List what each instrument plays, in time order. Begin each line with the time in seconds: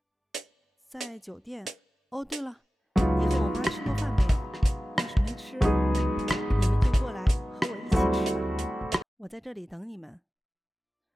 0.35 closed hi-hat
1.01 closed hi-hat
1.67 closed hi-hat
2.32 closed hi-hat
2.96 upright bass C#2, grand piano F#3 G#3 B3 D#4, kick, closed hi-hat
3.01 grand piano F4
3.31 cross-stick, closed hi-hat
3.54 muted upright bass stroke, closed hi-hat
3.64 muted upright bass stroke, cross-stick, closed hi-hat
3.86 upright bass G#1
3.98 closed hi-hat
4.18 kick, cross-stick, closed hi-hat
4.29 kick, closed hi-hat
4.54 cross-stick
4.63 kick, closed hi-hat
4.98 cross-stick, closed hi-hat
5.17 kick
5.27 closed hi-hat
5.61 upright bass C#2, grand piano F#3 G#3 B3 D#4, kick, closed hi-hat
5.65 grand piano G#4
5.95 cross-stick, closed hi-hat
6.17 muted upright bass stroke, closed hi-hat
6.28 muted upright bass stroke, cross-stick, closed hi-hat
6.50 upright bass G#1
6.62 closed hi-hat
6.82 kick, cross-stick, closed hi-hat
6.94 kick, closed hi-hat
7.27 kick, closed hi-hat
7.62 cross-stick, closed hi-hat
7.91 upright bass D2, grand piano F#3 A3 C4 E4, kick, closed hi-hat
7.96 grand piano G3 F#4
8.14 closed hi-hat
8.26 closed hi-hat
8.59 closed hi-hat
8.81 muted upright bass stroke
8.92 muted upright bass stroke, cross-stick, closed hi-hat